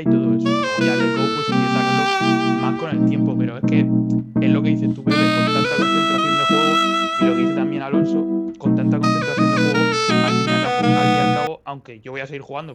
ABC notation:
X:1
M:4/4
L:1/16
Q:1/4=84
K:Clyd
V:1 name="Tenor saxophone"
z2 d c B _B A2 G8 | z12 ^D2 A B | e2 e8 z6 | z2 ^d B d B ^A =A ^D A D B, B,4 |]
V:2 name="Reed electric piano"
[C,G,_B,E]3 z [C,G,B,E]3 z [C,G,B,C]3 z [C,G,B,E]3 z | [B,,F,A,C^D]3 z [B,,F,A,CD]3 z [B,,F,A,CD]3 z [B,,F,A,CD]3 z | [G,B,E]3 z [G,B,E]3 z [G,B,E]3 z [G,B,E]3 z | [B,,F,A,C^D]3 z [B,,F,A,CD]3 z [B,,F,A,CF]3 z [B,,C,F,A,D]3 z |]